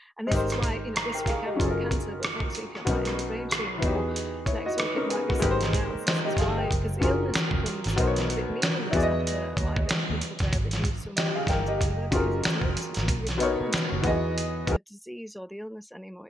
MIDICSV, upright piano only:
0, 0, Header, 1, 2, 480
1, 0, Start_track
1, 0, Tempo, 638298
1, 235, Time_signature, 4, 2, 24, 8
1, 11103, End_track
2, 0, Start_track
2, 0, Title_t, "Upright piano"
2, 0, Program_c, 0, 0
2, 201, Note_on_c, 0, 56, 57
2, 221, Note_on_c, 0, 63, 48
2, 239, Note_on_c, 0, 67, 51
2, 256, Note_on_c, 0, 70, 54
2, 274, Note_on_c, 0, 72, 60
2, 382, Control_c, 0, 64, 127
2, 707, Note_off_c, 0, 67, 0
2, 716, Note_off_c, 0, 70, 0
2, 716, Note_on_c, 0, 82, 45
2, 725, Note_off_c, 0, 72, 0
2, 849, Note_off_c, 0, 82, 0
2, 858, Note_on_c, 0, 79, 47
2, 863, Note_on_c, 0, 70, 46
2, 951, Note_off_c, 0, 79, 0
2, 954, Note_off_c, 0, 70, 0
2, 959, Note_on_c, 0, 77, 56
2, 961, Note_on_c, 0, 68, 47
2, 1091, Note_off_c, 0, 77, 0
2, 1092, Note_off_c, 0, 68, 0
2, 1099, Note_on_c, 0, 75, 44
2, 1102, Note_on_c, 0, 67, 37
2, 1158, Note_off_c, 0, 56, 0
2, 1159, Note_on_c, 0, 54, 59
2, 1168, Note_off_c, 0, 63, 0
2, 1176, Note_on_c, 0, 61, 57
2, 1194, Note_on_c, 0, 65, 56
2, 1204, Control_c, 0, 64, 0
2, 1215, Note_on_c, 0, 68, 52
2, 1234, Note_on_c, 0, 69, 55
2, 1272, Note_off_c, 0, 69, 0
2, 1283, Note_on_c, 0, 70, 62
2, 1325, Note_off_c, 0, 75, 0
2, 1327, Note_off_c, 0, 67, 0
2, 1354, Control_c, 0, 64, 127
2, 2117, Note_off_c, 0, 54, 0
2, 2126, Note_off_c, 0, 61, 0
2, 2135, Note_off_c, 0, 65, 0
2, 2142, Note_on_c, 0, 47, 62
2, 2146, Note_off_c, 0, 68, 0
2, 2151, Note_on_c, 0, 59, 57
2, 2159, Note_on_c, 0, 61, 55
2, 2164, Control_c, 0, 64, 0
2, 2166, Note_off_c, 0, 70, 0
2, 2168, Note_on_c, 0, 63, 50
2, 2177, Note_on_c, 0, 70, 64
2, 2299, Control_c, 0, 64, 127
2, 2839, Note_on_c, 0, 52, 62
2, 2846, Note_off_c, 0, 59, 0
2, 2857, Note_on_c, 0, 59, 55
2, 2866, Note_off_c, 0, 63, 0
2, 2868, Note_off_c, 0, 47, 0
2, 2877, Note_off_c, 0, 61, 0
2, 2877, Note_on_c, 0, 63, 56
2, 2884, Control_c, 0, 64, 0
2, 2886, Note_off_c, 0, 70, 0
2, 2895, Note_on_c, 0, 66, 58
2, 2914, Note_on_c, 0, 67, 58
2, 2952, Note_off_c, 0, 67, 0
2, 2961, Note_on_c, 0, 68, 64
2, 3035, Control_c, 0, 64, 127
2, 3336, Note_off_c, 0, 59, 0
2, 3346, Note_off_c, 0, 63, 0
2, 3355, Note_off_c, 0, 66, 0
2, 3355, Note_on_c, 0, 73, 49
2, 3360, Note_on_c, 0, 64, 45
2, 3389, Note_off_c, 0, 68, 0
2, 3488, Note_off_c, 0, 73, 0
2, 3492, Note_off_c, 0, 64, 0
2, 3503, Note_on_c, 0, 75, 62
2, 3505, Note_on_c, 0, 66, 53
2, 3594, Note_off_c, 0, 75, 0
2, 3594, Note_on_c, 0, 71, 57
2, 3595, Note_off_c, 0, 66, 0
2, 3597, Note_on_c, 0, 63, 51
2, 3728, Note_off_c, 0, 71, 0
2, 3730, Note_off_c, 0, 63, 0
2, 3732, Note_on_c, 0, 70, 57
2, 3737, Note_on_c, 0, 61, 50
2, 3828, Note_off_c, 0, 70, 0
2, 3830, Note_off_c, 0, 61, 0
2, 3833, Note_on_c, 0, 68, 60
2, 3836, Note_on_c, 0, 59, 49
2, 3967, Note_off_c, 0, 68, 0
2, 3969, Note_off_c, 0, 59, 0
2, 3977, Note_on_c, 0, 66, 53
2, 3982, Note_on_c, 0, 58, 44
2, 4032, Note_off_c, 0, 52, 0
2, 4056, Note_on_c, 0, 56, 77
2, 4065, Note_on_c, 0, 63, 63
2, 4072, Note_on_c, 0, 67, 65
2, 4084, Note_on_c, 0, 70, 67
2, 4085, Control_c, 0, 64, 0
2, 4093, Note_on_c, 0, 71, 64
2, 4141, Note_off_c, 0, 71, 0
2, 4142, Note_on_c, 0, 72, 80
2, 4205, Note_off_c, 0, 66, 0
2, 4207, Note_off_c, 0, 58, 0
2, 4214, Control_c, 0, 64, 127
2, 4418, Note_off_c, 0, 56, 0
2, 4423, Note_off_c, 0, 63, 0
2, 4426, Note_off_c, 0, 67, 0
2, 4432, Note_off_c, 0, 70, 0
2, 4461, Note_off_c, 0, 72, 0
2, 4561, Note_on_c, 0, 72, 53
2, 4564, Note_on_c, 0, 63, 40
2, 4692, Note_off_c, 0, 72, 0
2, 4693, Note_off_c, 0, 63, 0
2, 4701, Note_on_c, 0, 75, 59
2, 4704, Note_on_c, 0, 67, 51
2, 4792, Note_off_c, 0, 75, 0
2, 4794, Note_off_c, 0, 67, 0
2, 4805, Note_on_c, 0, 77, 60
2, 4809, Note_on_c, 0, 68, 52
2, 4934, Note_off_c, 0, 77, 0
2, 4936, Note_off_c, 0, 68, 0
2, 4947, Note_on_c, 0, 79, 49
2, 4949, Note_on_c, 0, 70, 38
2, 5043, Control_c, 0, 64, 0
2, 5170, Note_off_c, 0, 79, 0
2, 5171, Note_off_c, 0, 70, 0
2, 5189, Control_c, 0, 64, 127
2, 5261, Note_on_c, 0, 54, 68
2, 5270, Note_on_c, 0, 61, 61
2, 5282, Note_on_c, 0, 65, 62
2, 5288, Note_on_c, 0, 68, 61
2, 5295, Note_on_c, 0, 70, 74
2, 5564, Note_off_c, 0, 54, 0
2, 5569, Note_off_c, 0, 61, 0
2, 5575, Note_off_c, 0, 65, 0
2, 5578, Note_off_c, 0, 68, 0
2, 5581, Note_off_c, 0, 70, 0
2, 5986, Note_on_c, 0, 47, 71
2, 5993, Note_on_c, 0, 59, 59
2, 6002, Note_on_c, 0, 63, 59
2, 6003, Control_c, 0, 64, 0
2, 6011, Note_on_c, 0, 70, 65
2, 6022, Note_on_c, 0, 72, 60
2, 6066, Note_off_c, 0, 72, 0
2, 6071, Note_on_c, 0, 73, 72
2, 6141, Control_c, 0, 64, 127
2, 6343, Note_off_c, 0, 47, 0
2, 6347, Note_off_c, 0, 59, 0
2, 6351, Note_off_c, 0, 63, 0
2, 6355, Note_off_c, 0, 70, 0
2, 6386, Note_off_c, 0, 73, 0
2, 6700, Note_on_c, 0, 64, 79
2, 6711, Note_on_c, 0, 59, 68
2, 6722, Note_on_c, 0, 66, 72
2, 6723, Control_c, 0, 64, 0
2, 6730, Note_on_c, 0, 68, 72
2, 6741, Note_on_c, 0, 74, 71
2, 6785, Note_off_c, 0, 74, 0
2, 6788, Note_on_c, 0, 75, 88
2, 6841, Control_c, 0, 64, 127
2, 7586, Note_off_c, 0, 64, 0
2, 7591, Note_off_c, 0, 59, 0
2, 7597, Note_off_c, 0, 66, 0
2, 7601, Note_off_c, 0, 68, 0
2, 7630, Note_off_c, 0, 75, 0
2, 7925, Control_c, 0, 64, 0
2, 8051, Control_c, 0, 64, 127
2, 8395, Note_on_c, 0, 75, 51
2, 8403, Note_on_c, 0, 67, 45
2, 8529, Note_off_c, 0, 75, 0
2, 8533, Note_off_c, 0, 67, 0
2, 8537, Note_on_c, 0, 77, 60
2, 8541, Note_on_c, 0, 68, 51
2, 8631, Note_off_c, 0, 77, 0
2, 8633, Note_off_c, 0, 68, 0
2, 8640, Note_on_c, 0, 79, 63
2, 8644, Note_on_c, 0, 70, 54
2, 8771, Note_off_c, 0, 79, 0
2, 8774, Note_off_c, 0, 70, 0
2, 8783, Note_on_c, 0, 75, 52
2, 8785, Note_on_c, 0, 67, 46
2, 8884, Control_c, 0, 64, 0
2, 9007, Note_off_c, 0, 75, 0
2, 9008, Note_off_c, 0, 67, 0
2, 9008, Control_c, 0, 64, 127
2, 9103, Note_on_c, 0, 54, 68
2, 9111, Note_on_c, 0, 61, 58
2, 9120, Note_on_c, 0, 65, 59
2, 9132, Note_on_c, 0, 68, 61
2, 9140, Note_on_c, 0, 70, 78
2, 9405, Note_off_c, 0, 54, 0
2, 9409, Note_off_c, 0, 61, 0
2, 9414, Note_off_c, 0, 65, 0
2, 9420, Note_off_c, 0, 68, 0
2, 9424, Note_off_c, 0, 70, 0
2, 9843, Control_c, 0, 64, 0
2, 9980, Control_c, 0, 64, 127
2, 10058, Note_on_c, 0, 47, 74
2, 10068, Note_on_c, 0, 59, 70
2, 10079, Note_on_c, 0, 63, 64
2, 10086, Note_on_c, 0, 70, 67
2, 10097, Note_on_c, 0, 73, 80
2, 10540, Note_off_c, 0, 59, 0
2, 10540, Note_on_c, 0, 52, 75
2, 10546, Note_off_c, 0, 47, 0
2, 10551, Note_on_c, 0, 59, 73
2, 10557, Note_off_c, 0, 63, 0
2, 10560, Note_off_c, 0, 70, 0
2, 10562, Note_on_c, 0, 66, 67
2, 10563, Control_c, 0, 64, 0
2, 10566, Note_off_c, 0, 73, 0
2, 10571, Note_on_c, 0, 68, 71
2, 10578, Note_on_c, 0, 75, 87
2, 10688, Control_c, 0, 64, 127
2, 10986, Note_off_c, 0, 52, 0
2, 10992, Note_off_c, 0, 59, 0
2, 10997, Note_off_c, 0, 66, 0
2, 11002, Note_off_c, 0, 68, 0
2, 11006, Note_off_c, 0, 75, 0
2, 11028, Note_on_c, 0, 52, 64
2, 11035, Note_on_c, 0, 59, 55
2, 11046, Note_on_c, 0, 66, 52
2, 11053, Note_on_c, 0, 68, 58
2, 11061, Note_on_c, 0, 70, 67
2, 11103, Note_off_c, 0, 52, 0
2, 11103, Note_off_c, 0, 59, 0
2, 11103, Note_off_c, 0, 66, 0
2, 11103, Note_off_c, 0, 68, 0
2, 11103, Note_off_c, 0, 70, 0
2, 11103, End_track
0, 0, End_of_file